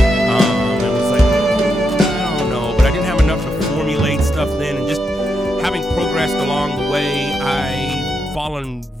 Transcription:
Already playing: grand piano B1 B2 G3 B3 D4, analog synth pad B2 G3 B3 A4, steel-string acoustic guitar B2 G3 A3 D4 G4, violin E5
0.39 grand piano B3, snare, ride
0.79 grand piano G3, violin D5, ride
0.99 ride
1.19 grand piano A1 A2, analog synth pad A2 F#3 D4, steel-string acoustic guitar A2, kick, ride
1.59 grand piano F#3, steel-string acoustic guitar D4, ride
1.99 steel-string acoustic guitar A3 D4 F#4, grand piano F#4, violin F#5, snare, ride
2.38 steel-string acoustic guitar A3, grand piano A4, violin C#5, ride
2.78 grand piano A1 A2, steel-string acoustic guitar A2, analog synth pad E3 C#4, kick, ride
3.18 grand piano E3, kick, ride
3.59 grand piano A3, violin C#5, snare
3.99 grand piano C#4, mid tom
4.19 floor tom
4.39 grand piano G2, analog synth pad G3 D4 B4, steel-string acoustic guitar G3, violin D5
4.79 steel-string acoustic guitar D4
5.18 grand piano B3 F#4 G4, steel-string acoustic guitar F#4
5.60 violin F#5
5.98 grand piano B3 F#4 G4, steel-string acoustic guitar B3 D4
6.78 grand piano B3 D4 G4, steel-string acoustic guitar D4, violin G5
7.58 grand piano F#2, steel-string acoustic guitar F#2, analog synth pad D3 F#3 A4, violin F#5
7.99 steel-string acoustic guitar D4

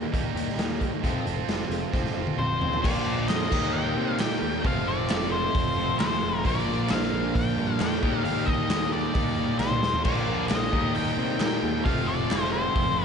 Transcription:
Already playing: overdriven electric guitar D#3 G3 A#3 D#4 G4
0.12 picked electric bass D#2, overdriven electric guitar D#3 G3 A#3 D#4 G4, kick, closed hi-hat
0.34 picked electric bass D#2, overdriven electric guitar D#3 A#3, closed hi-hat
0.49 snare
0.58 picked electric bass D#2, overdriven electric guitar D#3 A#3, snare, closed hi-hat
0.80 overdriven electric guitar D#3 A#3, kick, closed hi-hat
1.03 picked electric bass F1, overdriven electric guitar F2 C3 F3 C4 F4 A4, kick, closed hi-hat
1.25 picked electric bass F1, overdriven electric guitar F2 C3, closed hi-hat
1.48 picked electric bass F1, overdriven electric guitar F2 C3, snare, closed hi-hat
1.70 picked electric bass F1, overdriven electric guitar F2 C3, closed hi-hat
1.93 picked electric bass F1, overdriven electric guitar F2 C3 F3 C4 F4 A4, kick, snare
2.06 snare
2.15 picked electric bass F1, overdriven electric guitar F2 C3
2.27 high tom
2.38 picked electric bass F1, overdriven electric guitar F2 C3, lead electric guitar C5, mid tom
2.52 tonewheel organ B3 C4
2.57 tonewheel organ D4 E4
2.61 overdriven electric guitar F2 C3, tonewheel organ F4 G4, floor tom
2.69 tonewheel organ A4 B4
2.73 tonewheel organ C5, floor tom
2.78 tonewheel organ D5 E5
2.82 picked electric bass A#1, overdriven electric guitar A#2 F3 A#3 D4 F4, tonewheel organ A#3 D4 F4 A#4, lead electric guitar D5, kick, crash
2.86 overdriven electric guitar A#4
3.06 picked electric bass A#1
3.29 picked electric bass F2, lead electric guitar D#5, snare, clap, open hi-hat
3.50 picked electric bass D#2, overdriven electric guitar D#3 G3 A#3 D#4 G4 A#4, tonewheel organ A#3 D#4 G4 A#4, kick, crash
3.73 picked electric bass D#2, lead electric guitar G5
3.97 picked electric bass C3
4.19 picked electric bass A#2, lead electric guitar G5, snare, clap, open hi-hat
4.42 picked electric bass D#2
4.63 picked electric bass F1, overdriven electric guitar F2 C3 F3 A3 C4 F4 A4, tonewheel organ A3 C4 F4 A4, lead electric guitar F5, kick, open hi-hat
4.87 picked electric bass F1, lead electric guitar D5
5.09 picked electric bass F1, snare, clap, open hi-hat
5.32 lead electric guitar C5
5.55 picked electric bass F1, kick, open hi-hat
5.77 overdriven electric guitar F2 C3 F3
5.99 picked electric bass D#2, overdriven electric guitar F2 C3 F3, lead electric guitar C5, snare, clap, open hi-hat
6.24 picked electric bass F1
6.44 picked electric bass A#1, overdriven electric guitar A#2 F3 A#3 D4 F4 A#4, tonewheel organ A#3 D4 F4 A#4, lead electric guitar D5, kick, open hi-hat
6.68 picked electric bass A#1
6.89 picked electric bass A#1, lead electric guitar F5, snare, clap, open hi-hat
7.12 picked electric bass A#1
7.35 picked electric bass A#1, lead electric guitar G5, kick, open hi-hat
7.57 picked electric bass G2, overdriven electric guitar A#2 F3 A#3
7.79 picked electric bass F2, overdriven electric guitar A#2 F3 A#3, lead electric guitar G5, snare, clap, open hi-hat
8.01 picked electric bass D#2, overdriven electric guitar D#3 G3 A#3 D#4 G4 A#4, tonewheel organ A#3 D#4 G4 A#4, kick
8.24 picked electric bass D#2, lead electric guitar F5, open hi-hat
8.46 picked electric bass D#2, lead electric guitar D#5, kick
8.69 picked electric bass D#2, snare, clap, open hi-hat
8.92 lead electric guitar D5
9.14 picked electric bass D#2, overdriven electric guitar D#3 A#3 D#4, kick, open hi-hat
9.37 overdriven electric guitar D#3 A#3 D#4
9.59 picked electric bass C2, lead electric guitar C5, snare, clap
9.71 mid tom
9.82 picked electric bass D#2, snare
9.94 floor tom
10.04 picked electric bass A#1, overdriven electric guitar A#2 F3 A#3 D4 F4, tonewheel organ A#3 D4 F4 A#4, lead electric guitar D5, kick, crash
10.08 overdriven electric guitar A#4
10.28 picked electric bass A#1
10.48 picked electric bass A#1, lead electric guitar D#5, snare, clap, open hi-hat
10.71 picked electric bass D#2, overdriven electric guitar D#3 G3 A#3 D#4 G4 A#4, tonewheel organ A#3 D#4 G4 A#4, kick
10.95 picked electric bass D#2, lead electric guitar G5, open hi-hat
11.18 picked electric bass C3
11.40 picked electric bass A#2, lead electric guitar G5, snare, clap, open hi-hat
11.63 picked electric bass D#2
11.84 picked electric bass F1, overdriven electric guitar F2 C3 F3 A3 C4 F4 A4, tonewheel organ A3 C4 F4 A4, lead electric guitar F5, kick, open hi-hat
12.07 picked electric bass F1, lead electric guitar D5
12.31 picked electric bass F1, snare, clap, open hi-hat
12.52 lead electric guitar C5
12.75 picked electric bass F1, kick, open hi-hat
12.96 overdriven electric guitar F2 C3 F3

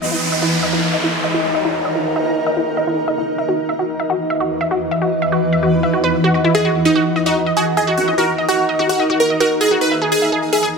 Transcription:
0.02 ambient pad D#4, synth drone D#4 D#5, synth arpeggio sound D#5, downlifter
0.12 synth arpeggio sound E4
0.20 ambient pad A#5
0.32 synth arpeggio sound D#5
0.42 synth arpeggio sound E4
0.63 synth arpeggio sound D#5
0.71 synth arpeggio sound E4, ambient pad A#4
0.93 synth arpeggio sound D#5
1.04 synth arpeggio sound E4
1.24 synth arpeggio sound D#5
1.34 synth arpeggio sound E4
1.55 synth arpeggio sound D#5
1.65 synth arpeggio sound E4
1.85 synth arpeggio sound D#5
1.95 synth arpeggio sound E4
2.16 synth arpeggio sound D#5
2.26 synth arpeggio sound E4
2.46 synth arpeggio sound D#5
2.57 synth arpeggio sound E4
2.77 synth arpeggio sound D#5
2.87 synth arpeggio sound E4
3.08 synth arpeggio sound D#5
3.18 synth arpeggio sound E4
3.28 ambient pad E3
3.38 synth arpeggio sound E5
3.49 synth arpeggio sound F#4
3.69 synth arpeggio sound E5
3.75 ambient pad B4
3.79 synth arpeggio sound F#4
4.00 synth arpeggio sound E5
4.10 synth arpeggio sound F#4
4.30 synth arpeggio sound E5
4.40 synth arpeggio sound F#4
4.61 synth arpeggio sound E5, ambient pad B5
4.71 synth arpeggio sound F#4
4.91 synth arpeggio sound E5
5.02 synth arpeggio sound F#4
5.22 synth arpeggio sound E5
5.32 synth arpeggio sound F#4
5.53 synth arpeggio sound E5
5.63 synth arpeggio sound F#4
5.83 synth arpeggio sound E5
5.93 synth arpeggio sound F#4
6.04 synth arpeggio sound B4
6.24 synth arpeggio sound F#4
6.34 synth arpeggio sound F#4
6.44 synth arpeggio sound E4
6.55 ambient pad D#4, supersaw synth G#4, synth arpeggio sound D#5
6.65 synth arpeggio sound F#4
6.81 ambient pad A#5
6.85 supersaw synth D#4, synth arpeggio sound D#5
6.95 synth arpeggio sound F#4
7.12 ambient pad A#4, synth arpeggio sound D#5
7.26 supersaw synth D#4, synth arpeggio sound F#4
7.46 synth arpeggio sound D#5
7.57 synth arpeggio sound F#4, supersaw synth G#4
7.77 supersaw synth G#4, synth arpeggio sound D#5
7.87 synth arpeggio sound F#4
7.97 wobble bass A#3, supersaw synth F#4
8.08 wobble bass D#4, synth arpeggio sound D#5
8.18 wobble bass D#4, synth arpeggio sound F#4, supersaw synth A#4
8.38 synth arpeggio sound D#5
8.48 supersaw synth F#4, synth arpeggio sound F#4
8.69 synth arpeggio sound D#5
8.79 synth arpeggio sound F#4, wobble bass F#4
8.89 supersaw synth F#4
9.00 synth arpeggio sound D#5
9.10 synth arpeggio sound F#4
9.20 wobble bass D#4, supersaw synth A#4
9.30 synth arpeggio sound D#5
9.40 synth arpeggio sound F#4, supersaw synth A#4
9.61 supersaw synth G#4, synth arpeggio sound D#5
9.71 synth arpeggio sound F#4
9.81 ambient pad E3, supersaw synth B4
9.91 synth arpeggio sound E5
9.98 synth arpeggio sound G#4, ambient pad B4
10.12 supersaw synth G#4
10.22 synth arpeggio sound E5
10.32 synth arpeggio sound G#4
10.53 supersaw synth G#4, synth arpeggio sound E5
10.60 synth arpeggio sound G#4, ambient pad B5

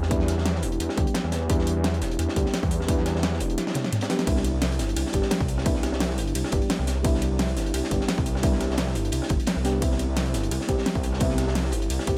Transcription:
Already playing: fm electric piano G3 B3 D4 E4 G4
0.02 cross-stick, snare
0.09 detuned saw bass E2, fm electric piano G3 B3 D4 E4, kick, closed hi-hat
0.20 snare
0.28 cross-stick, snare, closed hi-hat
0.37 detuned saw bass E2, snare
0.46 snare, closed hi-hat
0.55 cross-stick, snare
0.63 detuned saw bass E1, closed hi-hat, open hi-hat
0.72 closed hi-hat
0.80 detuned saw bass E2, closed hi-hat
0.89 cross-stick, snare
0.96 detuned saw bass D2, fm electric piano G3 B3 D4 G4, kick, closed hi-hat
1.07 closed hi-hat
1.14 snare, closed hi-hat
1.24 detuned saw bass E2, cross-stick
1.32 snare, closed hi-hat, open hi-hat
1.48 detuned saw bass E2, fm electric piano G3 B3 D4 E4, kick, closed hi-hat
1.59 snare
1.67 closed hi-hat
1.76 detuned saw bass E2
1.84 snare, closed hi-hat
1.94 closed hi-hat
2.01 detuned saw bass E1, snare, closed hi-hat, open hi-hat
2.11 closed hi-hat
2.19 detuned saw bass E2, cross-stick, closed hi-hat
2.29 snare
2.35 detuned saw bass D2, fm electric piano G3 B3 D4 G4, kick, closed hi-hat
2.46 snare
2.54 snare, closed hi-hat
2.63 detuned saw bass E2, kick, closed hi-hat
2.71 closed hi-hat, open hi-hat
2.80 cross-stick, snare
2.87 detuned saw bass E2, fm electric piano G3 B3 D4 E4, kick, closed hi-hat
2.98 snare
3.05 cross-stick, snare, closed hi-hat
3.15 detuned saw bass E2, snare
3.23 snare, closed hi-hat
3.33 cross-stick, snare
3.40 detuned saw bass E1, closed hi-hat, open hi-hat
3.50 closed hi-hat
3.58 snare, closed hi-hat
3.67 snare
3.74 snare, closed hi-hat, high tom
3.84 snare, closed hi-hat
3.92 snare, closed hi-hat, mid tom
4.01 snare, closed hi-hat
4.09 fm electric piano G3 B3 D4 G4, snare, closed hi-hat, open hi-hat
4.19 snare, closed hi-hat
4.26 detuned saw bass C2, fm electric piano G3 B3 D4 E4, kick, closed hi-hat, ride
4.36 snare
4.45 closed hi-hat
4.54 detuned saw bass C2
4.62 snare, closed hi-hat, ride
4.72 closed hi-hat
4.79 detuned saw bass G1, snare, closed hi-hat, open hi-hat
4.89 closed hi-hat
4.97 detuned saw bass C2, cross-stick, closed hi-hat, ride
5.06 snare
5.12 detuned saw bass G1, fm electric piano G3 B3 D4 G4, kick, closed hi-hat
5.22 snare
5.31 snare, closed hi-hat, ride
5.40 detuned saw bass C2, kick, closed hi-hat
5.48 closed hi-hat, open hi-hat
5.58 cross-stick, snare
5.64 detuned saw bass C2, fm electric piano G3 B3 D4 E4, kick, closed hi-hat, ride
5.75 snare
5.83 cross-stick, snare, closed hi-hat
5.92 detuned saw bass C2, snare
6.00 snare, closed hi-hat, ride
6.10 cross-stick, snare
6.18 detuned saw bass G1, closed hi-hat, open hi-hat
6.27 closed hi-hat
6.35 detuned saw bass C2, closed hi-hat, ride
6.44 cross-stick, snare
6.51 detuned saw bass G1, fm electric piano G3 B3 D4 G4, kick, closed hi-hat
6.62 closed hi-hat
6.70 snare, closed hi-hat, ride
6.79 detuned saw bass C2, cross-stick
6.87 snare, closed hi-hat, open hi-hat
7.03 detuned saw bass C2, fm electric piano G3 B3 D4 E4, kick, closed hi-hat, ride
7.14 snare
7.22 closed hi-hat
7.31 detuned saw bass C2
7.39 snare, closed hi-hat, ride
7.48 closed hi-hat
7.57 detuned saw bass G1, snare, closed hi-hat, open hi-hat
7.66 closed hi-hat
7.74 detuned saw bass C2, cross-stick, closed hi-hat, ride
7.83 snare
7.90 detuned saw bass G1, fm electric piano G3 B3 D4 G4, kick, closed hi-hat
8.01 snare
8.08 snare, closed hi-hat, ride
8.18 detuned saw bass C2, kick, closed hi-hat
8.26 closed hi-hat, open hi-hat
8.35 cross-stick, snare
8.42 detuned saw bass C2, fm electric piano G3 B3 D4 E4, kick, closed hi-hat, ride
8.52 snare
8.60 cross-stick, snare, closed hi-hat
8.70 detuned saw bass C2, snare
8.77 snare, closed hi-hat, ride
8.87 cross-stick, snare
8.95 detuned saw bass G1, closed hi-hat, open hi-hat
9.05 closed hi-hat
9.12 detuned saw bass C2, closed hi-hat, ride
9.22 cross-stick, snare
9.29 detuned saw bass G1, kick, closed hi-hat
9.40 closed hi-hat
9.47 snare, closed hi-hat, ride
9.57 detuned saw bass C2, cross-stick
9.64 fm electric piano G3 B3 D4 G4, snare, closed hi-hat, open hi-hat
9.80 detuned saw bass C2, fm electric piano G3 B3 C4 E4, kick, closed hi-hat, ride
9.91 snare
9.99 closed hi-hat
10.09 detuned saw bass C2
10.17 snare, closed hi-hat, ride
10.26 closed hi-hat
10.33 detuned saw bass G1, snare, closed hi-hat, open hi-hat
10.43 closed hi-hat
10.51 detuned saw bass C2, cross-stick, closed hi-hat, ride
10.61 snare
10.67 detuned saw bass C2, fm electric piano G3 B3 C4 G4, kick, closed hi-hat
10.78 snare
10.86 snare, closed hi-hat, ride
10.95 detuned saw bass C2, kick, closed hi-hat
11.03 closed hi-hat, open hi-hat
11.13 cross-stick, snare
11.19 detuned saw bass C2, fm electric piano G3 B3 C4 E4, kick, closed hi-hat, ride
11.30 snare
11.38 cross-stick, snare, closed hi-hat
11.47 detuned saw bass C2, snare
11.55 snare, closed hi-hat, ride
11.64 cross-stick, snare
11.72 detuned saw bass G1, closed hi-hat, open hi-hat
11.82 closed hi-hat
11.90 detuned saw bass C2, closed hi-hat, ride
11.99 cross-stick, snare
12.06 detuned saw bass C2, fm electric piano G3 B3 C4 G4, kick, closed hi-hat

